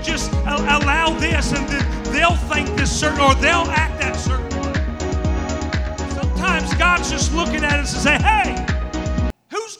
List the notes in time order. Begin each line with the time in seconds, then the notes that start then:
Already playing: B2 G#3 D#4 F#4 A#4 D#5 G#5
0.08 G#1 G#3 A#3 B3 D#4 G#4, open hi-hat
0.21 G#1, closed hi-hat
0.33 G#4 C#5, kick, closed hi-hat
0.45 G#1 G#3
0.57 G#1 G#3 A#3 B3 D#4 G#4 B4, open hi-hat
0.70 G#1 G#3, closed hi-hat
0.82 E4 A#4, kick, clap, closed hi-hat
0.94 G#1 G#3
1.07 G#1 G#3 A#3 B3 D#4 E4 G#4, open hi-hat
1.19 G#1 G#3, kick, closed hi-hat
1.31 D#4, kick, closed hi-hat
1.43 G#1 G#3
1.56 G#1 G#3 A#3 B3 C#4 D#4 A#4, open hi-hat
1.68 G#1, closed hi-hat
1.80 kick, clap, closed hi-hat
1.92 G#1, clap
2.05 G#1 G#3 A#3 B3 D#4 A#4, open hi-hat
2.17 G#1, closed hi-hat
2.29 C#3 C#4 F#4, kick, closed hi-hat
2.42 D#2 A#3
2.54 D#2 F#3 A#3 C#4 D#4 F#4 G#4, open hi-hat
2.66 D#2 A#3, closed hi-hat
2.78 D#4, kick, clap, closed hi-hat
2.91 D#2 A#3
3.03 D#2 F#3 A#3 C#4 D#4 F#4 A#4, open hi-hat
3.16 D#2 A#3, closed hi-hat
3.28 D#4, kick, closed hi-hat
3.40 D#2 A#3
3.52 D#2 F#3 A#3 C#4 D#4 F#4 C#5, open hi-hat
3.65 D#2, closed hi-hat
3.77 D#5, kick, clap, closed hi-hat
3.89 D#2
4.02 D#2 F#3 A#3 C#4 D#4 F#4, open hi-hat
4.14 D#2, closed hi-hat
4.26 F#4 A#4, kick, closed hi-hat
4.38 D#2 A#3
4.51 D#2 F#3 A#3 C#4 D#4 F#4 C#5, open hi-hat
4.63 D#2 A#3, closed hi-hat
4.75 D#4 D#5, kick, clap, closed hi-hat
4.88 D#2 A#3
5.00 D#2 F#3 A#3 C#4 D#4 F#4, open hi-hat
5.12 D#2 A#3, kick, closed hi-hat
5.25 D#4, kick, closed hi-hat
5.37 D#2 A#3
5.49 D#2 F#3 A#3 C#4 D#4 F#4, open hi-hat
5.61 D#2, closed hi-hat
5.73 kick, clap, closed hi-hat
5.86 D#2, clap
5.98 D#2 F#3 A#3 C#4 D#4 F#4 C#5, open hi-hat
6.11 D#2, closed hi-hat
6.23 D#3 D#4 B4, kick, closed hi-hat
6.35 B1 F#3
6.47 B1 F#3 A#3 B3 D#4 F#4, open hi-hat
6.60 B1 F#3, closed hi-hat
6.72 B3 C#5, kick, clap, closed hi-hat
6.84 B1 F#3
6.97 B1 F#3 A#3 B3 D#4 F#4, open hi-hat
7.09 B1 F#3, closed hi-hat
7.21 B3 D#5, kick, closed hi-hat
7.34 B1 F#3
7.46 B1 F#3 A#3 B3 D#4 F#4, open hi-hat
7.58 B1, closed hi-hat
7.70 F#5, kick, clap, closed hi-hat
7.83 B1
7.95 B1 F#3 A#3 B3 D#4 F#4, open hi-hat
8.07 B1, closed hi-hat
8.20 F#4 G#4 F#5, kick, closed hi-hat
8.32 B1 B3
8.44 B1 F#3 A#3 B3 D#4 F#4, open hi-hat
8.57 B1 B3, closed hi-hat
8.69 D#4 D#5, kick, clap, closed hi-hat
8.81 B1 B3
8.93 B1 F#3 A#3 B3 D#4 F#4 D#5, open hi-hat
9.06 B1 B3, kick, closed hi-hat
9.18 B3, kick, closed hi-hat